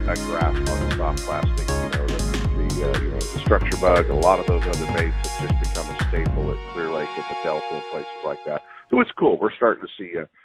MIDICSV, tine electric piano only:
0, 0, Header, 1, 2, 480
1, 0, Start_track
1, 0, Tempo, 508475
1, 389, Time_signature, 4, 2, 24, 8
1, 9743, End_track
2, 0, Start_track
2, 0, Title_t, "Tine electric piano"
2, 0, Program_c, 0, 4
2, 145, Note_on_c, 0, 56, 73
2, 146, Note_on_c, 0, 61, 65
2, 147, Note_on_c, 0, 63, 69
2, 148, Note_on_c, 0, 65, 66
2, 150, Note_on_c, 0, 75, 83
2, 313, Note_off_c, 0, 56, 0
2, 314, Note_off_c, 0, 61, 0
2, 315, Note_off_c, 0, 63, 0
2, 315, Note_off_c, 0, 65, 0
2, 316, Note_off_c, 0, 75, 0
2, 625, Note_on_c, 0, 56, 105
2, 626, Note_on_c, 0, 61, 95
2, 628, Note_on_c, 0, 63, 94
2, 629, Note_on_c, 0, 65, 91
2, 631, Note_on_c, 0, 72, 109
2, 873, Note_off_c, 0, 56, 0
2, 873, Note_off_c, 0, 61, 0
2, 874, Note_off_c, 0, 63, 0
2, 875, Note_off_c, 0, 65, 0
2, 876, Note_off_c, 0, 72, 0
2, 1586, Note_on_c, 0, 56, 100
2, 1587, Note_on_c, 0, 61, 99
2, 1588, Note_on_c, 0, 63, 94
2, 1590, Note_on_c, 0, 65, 93
2, 1591, Note_on_c, 0, 73, 117
2, 1754, Note_off_c, 0, 56, 0
2, 1755, Note_off_c, 0, 61, 0
2, 1755, Note_off_c, 0, 63, 0
2, 1756, Note_off_c, 0, 65, 0
2, 1756, Note_off_c, 0, 73, 0
2, 1964, Note_on_c, 0, 56, 71
2, 1965, Note_on_c, 0, 61, 67
2, 1967, Note_on_c, 0, 63, 68
2, 1967, Note_on_c, 0, 65, 67
2, 1969, Note_on_c, 0, 75, 81
2, 2052, Note_off_c, 0, 56, 0
2, 2052, Note_off_c, 0, 61, 0
2, 2053, Note_off_c, 0, 63, 0
2, 2053, Note_off_c, 0, 65, 0
2, 2054, Note_off_c, 0, 75, 0
2, 2066, Note_on_c, 0, 49, 87
2, 2067, Note_on_c, 0, 54, 76
2, 2068, Note_on_c, 0, 56, 80
2, 2069, Note_on_c, 0, 58, 78
2, 2070, Note_on_c, 0, 68, 91
2, 2523, Note_off_c, 0, 49, 0
2, 2523, Note_off_c, 0, 54, 0
2, 2524, Note_off_c, 0, 56, 0
2, 2525, Note_off_c, 0, 58, 0
2, 2525, Note_off_c, 0, 68, 0
2, 5900, Note_on_c, 0, 49, 83
2, 5903, Note_on_c, 0, 54, 75
2, 5908, Note_on_c, 0, 56, 77
2, 5912, Note_on_c, 0, 58, 76
2, 5915, Note_on_c, 0, 65, 89
2, 6089, Note_off_c, 0, 49, 0
2, 6091, Note_off_c, 0, 54, 0
2, 6094, Note_off_c, 0, 56, 0
2, 6096, Note_off_c, 0, 58, 0
2, 6098, Note_off_c, 0, 65, 0
2, 9743, End_track
0, 0, End_of_file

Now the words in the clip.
a grasp on the soft plastic. You know, the the uh, you know the structure bug. A lot of those other baits have just become a staple at Clear Lake and the Delta and places like that. So it's cool. We're starting to see a